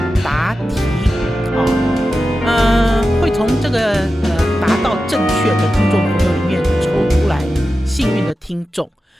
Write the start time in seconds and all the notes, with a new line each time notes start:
Already playing: F2 A2 C3 F3 F#3 A3 C4 D#4 F4 F#4 C5
0.15 kick, crash
0.30 A#1 A#2 A3 D4 G4, kick
0.59 G3 A#3 C4 D4 A4
0.75 C2 A2 A#2 D3 F3 G3 A3 C4 D4 G4, kick, hi-hat pedal, ride
0.91 A#1
1.05 A1 A2 D3 F3 A3 C4 D4 F4, kick, crash
1.20 A#1 A#2 A3 D4 G4
1.50 F3 A3 C4 D4 F4 C5
1.65 G1 A#2 G3 A3 A#3 C4 D4 G4 A4, kick, hi-hat pedal, ride
1.96 muted upright bass stroke, ride
2.10 F1 D#3 F3 G#3 B3 D#4 F4 G#4 B4, kick, ride
2.40 B2 D#3 G#3 A#3 D#4 F4 A#4
2.56 F#1 F3 G#3 B3 D#4 G#4, kick, hi-hat pedal, ride
2.85 B2 D3 E3 G#3 B3 D4 G#4, ride
3.02 E1 E3 A#3 D4 G#4, kick, ride
3.31 muted upright bass stroke
3.47 G#1 E3 A#3 B3 D4 F#4 G#4, kick, hi-hat pedal, ride
3.77 muted upright bass stroke, ride
3.92 D#2 D#3 F#3 A#3 C#4 F4, kick, ride
4.23 snare
4.38 F2 D#3 F3 F#3 G#3 A#3 C#4 F4 G#4, kick, hi-hat pedal, ride
4.67 A#2 C#3 F#3 A#3 F4 F#4, snare, ride
4.83 F#2 D#3 F#3 C#4 F4
5.13 F#3 A#3 C#4 D#4 F#4 A#4 D#5, ride
5.29 G#2 D#3 F#3 C#4 F4, kick, hi-hat pedal, ride
5.44 snare
5.59 snare, ride
5.73 G2 F3 B3 D4 D#4 F4 G4 D5, kick, ride
6.03 D3 F3 G3 C4 D4 F4 C5
6.19 F2 G2 F3 B3 D#4, kick, hi-hat pedal, ride
6.47 D3 F3 G3 B3 D4 F4 B4
6.64 D#2 G2 F3 B3 D#4, kick, ride
6.80 D2
6.94 B1 D#3 G3 B3 D4 F4
7.10 D2 G2 F3 B3 D#4, kick, hi-hat pedal, ride
7.39 D#3 A#3 C4 D4 F4, ride
7.55 C2 C3 F3 A#3 D#4, kick, ride
8.01 A#1 C3 F3 G3 A#3 D4 D#4 G4 D5, kick, hi-hat pedal, ride